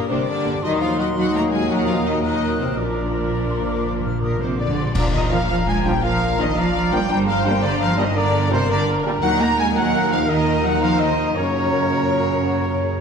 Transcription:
Already playing: G2 A#2 G3 A#3 D4 G4 A#4 D5
0.10 G1 C3 A#3 C4 D4 C5 D6
0.27 D3 D4 D5
0.45 G1 A#3 D4
0.62 D#2 A#2 D#3 F#3 A#3 D#4 F#4 A#4 D#5 C6
0.81 F3 F4 F5
0.98 F#3 F#4 F#5
1.16 F#3 D#4 F#4 D#5 F#5
1.34 A#3 A#4 A#5
1.50 G#3 G#4 G#5
1.67 F#3 D#4 F#4 F#5 A#5
1.72 F#4 D#5
1.87 F3 F4 F5
2.05 D#3 D#4 D#5
2.22 D#3 F#3 D#4 F#4 D#5 F#6
2.60 C3 C4 C5
2.77 A#1 A#2 F3 A#3 D4 F4 A#4 D5 D6
2.86 A#2
2.93 A#2
3.00 A#2
3.08 A#2
3.15 A#2
3.23 A#2
3.31 A#2 A#5
3.38 A#2
3.46 A#2 C6
3.61 A#2
3.68 D6
3.76 A#2
3.83 A#2
3.87 D6
3.91 A#2
4.00 A#2
4.05 A#2 F6
4.15 A#2
4.22 A#2 A#4 D#6
4.30 A#2
4.37 A#2 C5 D6
4.41 A#2 C3
4.52 A#2
4.58 A#2 D3 D5
4.68 A#2
4.75 A#2 C6
4.84 A#2
4.94 A#1 A#2 D3 D4 F4 A#4 D5 A#5, concert bass drum, crash
5.12 D#3 A#3 D4 D#5
5.30 A#2 F3 A#3 D4 F4 F5
5.48 F3 A#3 D4 F4 A#4 F5 A#5
5.66 G#3 D4 F4 G#5
5.84 A#2 F3 G3 A#3 D4 G5
6.01 F3 D4 F4 A#4 F5 A#5
6.21 A#3 D4
6.38 A#2 D#3 F3 A#3 D4 F4 D#5
6.55 F3 A#3 D4 F4 A#4 D5 F5 A#5
6.73 F3 D4 F4 F5
6.91 A#2 F3 G3 A#3 D4 G5
7.09 G1 G3 A#3 D4 A#4 C5 G5 A#5
7.27 F3 D4 G4 F5
7.45 A#2 G3 A#3 D4 A#4 G5
7.62 D3 D4 G4 A#4 D5 A#5
7.80 F3 A#3 A#4 F5
7.96 A#2 D#3 G3 A#3 D4 G4 D#5
8.15 D3 A#3 D4 A#4 D5 A#5
8.35 D4 G4
8.50 A#2 C3 G3 A#3 D4 A#4 C5
8.68 D3 D4 G4 A#4 D5 A#5
8.88 A#3 A#4
9.04 A#2 G3 A#3 D4 G4
9.21 D#2 A#2 D#3 F#3 A#3 D#4 A#4 F#5 A#5
9.40 A#3 A#5
9.57 G#3 G#5
9.73 A#2 D#3 F#3 A#3 D#4 A#4 F#5 A#5
10.10 F3 F5
10.27 A#2 D#3 A#3 D#4 A#4 D#5 A#5
10.63 F#3 F#5
10.81 F3 C5 F5
10.99 D#3 D#5
11.34 F#2 A#2 C#3 F#3 A#3 C#4 A#4 C#5 A#5
11.38 C#4
11.90 D#4
12.08 F4
12.26 F#4
12.44 F#4
12.63 A#4
12.80 G#4

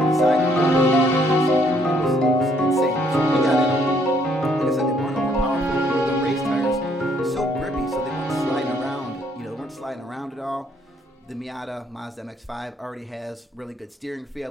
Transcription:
Already playing: C4 F#4
0.01 F#3 D#4 F#5 C6
0.19 C5 D#5 F#5
0.38 F3
0.56 D#3 F4 F5 D#6
0.74 C3 G#4 C5 C6
0.93 C4 F5
1.11 D#3
1.30 F#3 D#4 F#5 C6
1.48 C5 D#5 F#5
1.67 F3
1.85 D#3 F4 F5 D#6
2.03 C3 G#4 C5 C6
2.21 C4 C#4 F#4 D#5 F#5
2.40 C#3
2.58 F#3 C#4 F#5 C#6
2.77 C5 C#5 A#5
2.95 D#3
3.14 C#3 D#4 D#5 D#6
3.32 C3 A#4 C5 C#6
3.50 C4 D#5 F#5
3.69 C#3
3.87 F#3 C#4 F#5 C#6
4.06 C5 C#5 A#5
4.25 D#3
4.43 C#3 D#4 D#5 D#6
4.61 C3 A#4 C5 C#6
4.79 C4 C#4 G#4 C#5 G#5
4.98 C#3
5.16 G#3 C#4 F5 C#6
5.34 C5 A#5
5.53 F3
5.71 C#3 F4 C#5 F6
5.90 C3 A#4 C#6
6.08 C4 C#5 G#5
6.27 C#3
6.45 G#3 C#4 F5 C#6
6.63 C5 A#5
6.82 F3
7.00 C#3 F4 C#5 F6
7.18 C3 A#4 C#6
7.37 C4 C#4 F#4 D#5 F#5
7.55 C#3
7.73 F#3 C#4 F#5 C#6
7.92 C5 C#5 A#5
8.10 D#3
8.29 C#3 D#4 D#5 D#6
8.47 C3 A#4 C5 C#6
8.66 C4 D#5 F#5
8.85 C#3
9.03 F#3 C#4 F#5 C#6
9.21 C5 C#5 A#5
9.40 D#3
9.58 C#3 D#4 D#5 D#6
9.76 C3 A#4 C5 C#6
9.94 C4 F#4 F5
10.13 D#3
10.32 F#3 D#4 F#5 C6
10.50 C5 D#5 F#5
10.69 F3
10.87 D#3 F4 F5 D#6
11.05 C3 G#4 C5 C6
11.24 C4 F5
11.42 D#3
11.60 F#3 D#4 F#5 C6
11.79 C5 D#5 F#5
11.97 F3
12.16 D#3 F4 F5 D#6
12.34 C3 G#4 C5 C6

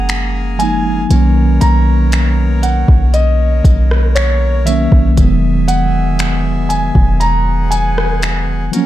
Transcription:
Already playing: F#1 A#3 G#4 F#5 G#5 A#5
0.09 finger snap, closed hi-hat
0.58 F3 G#3 A#3 G#5, closed hi-hat
0.63 D#4
1.09 B1 B2 D#3 F#3 A#3 A#4 C#5, closed hi-hat
1.14 C#4
1.61 B1 A#5, closed hi-hat
2.12 finger snap, closed hi-hat
2.63 F#5, closed hi-hat
2.88 B1, kick
3.14 D#5, closed hi-hat
3.64 B1, kick, closed hi-hat
3.91 cross-stick
4.15 C#5, finger snap, closed hi-hat
4.65 D#3 F#3 A#3 E5, closed hi-hat
4.70 C#4
4.92 B1, kick
5.16 E1 D#3 F#3 G#3 G#4 E5, kick, closed hi-hat
5.20 B3
5.68 F#5, closed hi-hat
6.19 finger snap, closed hi-hat
6.69 G#5, closed hi-hat
6.95 E1, kick
7.20 F#5 A#5, closed hi-hat
7.71 G#5, closed hi-hat
7.98 cross-stick
8.22 finger snap, closed hi-hat
8.72 F3 F#3 A#3 C#4 A#4 F#5, closed hi-hat
8.77 C#4

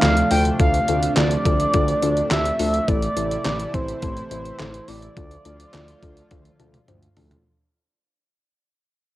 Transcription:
Already playing: C3 F3 A3 D4
0.02 D2 A3 D4 F4 A4 F5, snare, clap, closed hi-hat
0.17 closed hi-hat
0.31 D2 A3 D4 F4 A4 G5, open hi-hat
0.45 closed hi-hat
0.60 D2 A3 D4 F4 A4 F5, kick, closed hi-hat
0.74 closed hi-hat
0.88 D2 A3 D4 F4 A4, closed hi-hat
1.03 closed hi-hat
1.17 D2 A3 D4 F4 A4 D5, snare, clap, closed hi-hat
1.31 closed hi-hat
1.45 D2 A3 D4 F4 A4, kick, closed hi-hat
1.60 closed hi-hat
1.74 D2 A3 D4 F4 A4, kick, closed hi-hat
1.88 closed hi-hat
2.02 D2 A3 D4 F4 A4, closed hi-hat
2.17 closed hi-hat
2.31 D2 A3 D4 F4 G4 E5, snare, clap, closed hi-hat
2.45 closed hi-hat
2.59 D2 A3 D4 F4 A4, open hi-hat
2.74 closed hi-hat
2.88 A1 C3 E3 A3 C4 E4 A4 D5, kick, closed hi-hat
3.02 closed hi-hat
3.17 A1 A3 C4 E4 A4, closed hi-hat
3.31 closed hi-hat
3.45 A1 A3 C4 E4 A4, snare, clap, closed hi-hat
3.60 closed hi-hat
3.74 A1 A3 C4 E4 A4 C5, kick, closed hi-hat
3.88 closed hi-hat
4.02 A1 A3 C4 E4 A4, kick, closed hi-hat
4.17 closed hi-hat
4.31 A1 A3 C4 E4 C5, closed hi-hat
4.45 closed hi-hat
4.59 A1 A3 C4 E4 A4, snare, clap, closed hi-hat
4.74 closed hi-hat
4.88 A1 A3 C4 E4 A4 D5, open hi-hat
5.02 closed hi-hat
5.17 D2 D3 F3 A3 D4 F4 A4, kick, closed hi-hat
5.31 closed hi-hat
5.45 D2 A3 D4 F4 A4, closed hi-hat
5.60 closed hi-hat
5.74 D2 A3 D4 F4 A4, snare, clap, closed hi-hat
5.88 closed hi-hat
6.03 D2 A3 D4 F4 A4, kick, closed hi-hat
6.17 closed hi-hat
6.31 D2 A3 D4 F4 A4, kick, closed hi-hat, high tom
6.45 closed hi-hat
6.60 D2 A3 D4 F4 A4, closed hi-hat, mid tom
6.74 closed hi-hat, mid tom
6.88 D2 A3 D4 F4 C5, closed hi-hat, mid tom
7.03 closed hi-hat
7.17 D2 A3 D4 F4 A4, floor tom, open hi-hat
7.31 closed hi-hat, floor tom

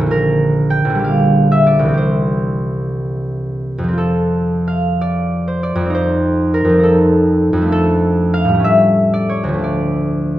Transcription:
Already playing: A#1 D3 F3 A4 C5 F5
0.01 A#3
0.06 F4
0.11 A#4
0.70 G5
0.85 A#1
0.90 D3
0.95 G3
0.99 G4
1.04 F5
1.52 E5
1.67 D5
1.79 C2
1.83 E3
1.89 C4
1.94 G4 C5
3.78 F2
3.84 F3
3.88 C4
3.93 F4
3.98 A4
4.68 F5
5.01 D5
5.48 C5
5.63 D5
5.75 F2
5.80 F3
5.86 C4
5.90 D#4
5.95 C5
6.54 A#4
6.65 F2
6.69 F3
6.74 C4
6.79 D#4
6.83 A4
7.53 F2
7.57 F3
7.62 A3
7.67 D4
7.72 A4
8.34 F5
8.45 A2
8.49 G3
8.54 A3
8.60 C#4
8.64 E5
9.14 D5
9.29 C#5
9.44 D2
9.48 F3
9.54 A3
9.58 D4
9.63 D5

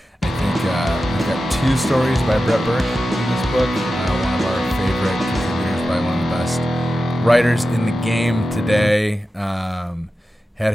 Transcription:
0.22 E1 E2 B2 E3, kick, open hi-hat
0.39 E1 E2 B2 E3, kick
0.55 E1 E2 B2 E3, snare, open hi-hat
0.71 E1 E2 B2 E3
0.87 E1 E2 B2 E3, kick, open hi-hat
1.03 E2 B2 E3, kick
1.18 C#2 E2 B2 E3, snare, open hi-hat
1.35 B1 E2 B2 E3
1.51 E1 E2 B2 E3, kick, open hi-hat
1.67 E2 B2 E3, kick
1.83 E1 E2 B2 E3, snare, open hi-hat
2.00 E2 B2 E3
2.15 E1 E2 B2 E3, kick, open hi-hat
2.32 E1 E2 B2 E3, kick
2.47 E1 E2 B2 E3, snare, open hi-hat
2.65 A1 E2 B2 E3
2.80 B1 B2 F#3 B3, kick, crash
2.96 B1 B2 F#3 B3, kick
3.11 B1 B2 F#3 B3, snare, open hi-hat
3.28 B1 B2 F#3 B3
3.43 B1 B2 F#3 B3, kick, open hi-hat
3.60 B2 F#3 B3, kick
3.75 A1 B2 F#3 B3, snare, open hi-hat
3.92 F#1 B2 F#3 B3
4.07 B1 B2 F#3 B3, kick, open hi-hat
4.23 B2 F#3 B3, kick
4.39 B1 B2 F#3 B3, snare, open hi-hat
4.55 B2 F#3 B3
4.70 B1 B2 F#3 B3, kick, open hi-hat
4.87 B1 B2 F#3 B3, kick
5.02 B1 B2 F#3 B3, snare
5.19 B1 B2 F#3 B3, snare
5.34 E1 E2 B2 E3, kick, snare, splash

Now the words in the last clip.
I think uh, we've got two stories by Brett Berk in this book. Uh, one of our favorite contributors, probably one of the best writers in the game today. Um, had